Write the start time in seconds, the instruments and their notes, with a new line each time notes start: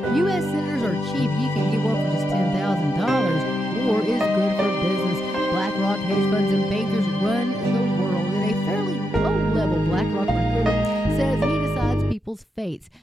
Already playing: string section G4
0.03 nylon-string guitar G2 D3 G3 B3 D4 G4, felt piano G3, grand piano B4, string section B4 B5
0.42 felt piano D4
0.80 felt piano G3
1.18 felt piano D3
1.55 nylon-string guitar G2 D3 G3 B3 D4, felt piano G3
1.59 nylon-string guitar G4
1.94 felt piano D5 D#5
2.32 felt piano G3 F5
2.69 felt piano D4 G5
3.07 felt piano C3, nylon-string guitar C3 G3 C4 D#4 G4, string section D#4 C5 C6, grand piano C5
3.45 felt piano G3
3.83 nylon-string guitar G3 C4 D#4 G4, felt piano D#4
4.21 felt piano G3, grand piano D#5
4.58 nylon-string guitar C3 G3 C4 D#4 G4, felt piano G4, grand piano D5
4.98 felt piano G3
5.34 felt piano D#4, grand piano C5
5.74 felt piano G3
6.10 nylon-string guitar G2 D3 G3 C4 D4 G4, felt piano G3, grand piano G4, string section C5 D5
6.49 felt piano D4
6.87 felt piano G3
7.25 nylon-string guitar G3 C4 D4 G4, felt piano D4
7.62 nylon-string guitar G2 D3 G3 B3 D4 G4, felt piano G3, string section B4 B5
8.01 felt piano D4
8.39 felt piano G3
8.77 felt piano D4
9.14 fingered electric bass G#1, felt piano G#3, nylon-string guitar G#3 A#3 D#4 G#4, string section D#4 G#4 A#4 A#5, grand piano A#4
9.53 felt piano D#4
9.91 nylon-string guitar G#3 A#3 D#4 G#4, felt piano G#3
10.28 fingered electric bass A#1, felt piano D#4, grand piano F5
10.66 nylon-string guitar G#3 A#3 D#4, felt piano G#3, grand piano D#5
10.70 nylon-string guitar G#4
11.05 fingered electric bass G#1, felt piano D#4
11.42 felt piano G#3, grand piano D5
11.81 fingered electric bass G1, felt piano D#4